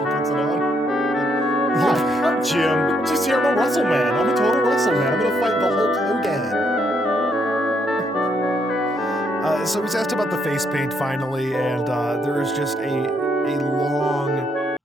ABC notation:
X:1
M:6/8
L:1/16
Q:3/8=73
K:D
V:1 name="Flute"
f12 | f6 f6- | f6 f6 | d e d e d e d e d e d e |
d e d e d e c e c e c e | f6 a6 | a8- a2 z2 | b2 a2 g2 e3 e g2 |
f2 e2 f2 g2 a2 c'2 |]
V:2 name="Oboe"
F2 E2 F2 G2 A2 c2 | F2 E2 D2 C3 C E2 | D2 C2 D2 E2 F2 A2 | B4 e2 d2 g3 z |
f2 e2 d2 c4 A2 | d2 c2 B2 G2 F2 E2 | D8- D2 z2 | f12 |
f12 |]
V:3 name="Clarinet"
D12- | D6 E6 | D6 F6 | D E D E D E D E D E D E |
D E D E D E E C E C E C | D6 C6 | D8- D2 z2 | B2 A2 G2 E3 E G2 |
F2 E2 F2 G2 A2 c2 |]
V:4 name="French horn"
A,6 B,6- | B,6 ^A,6 | B,6 B,6 | G, B, G, B, G, B, G, B, G, B, G, B, |
^G, B, G, B, G, B, C A, C A, C A, | F,6 G,6 | F,8- F,2 z2 | D6 C6 |
D6 E6 |]
V:5 name="Bassoon" clef=bass
D,6 C,6 | B,,6 F,,6 | B,,12 | G,,12 |
^G,,6 A,,6 | B,,6 A,,6 | D,8- D,2 z2 | D,6 A,,6 |
D,6 C,6 |]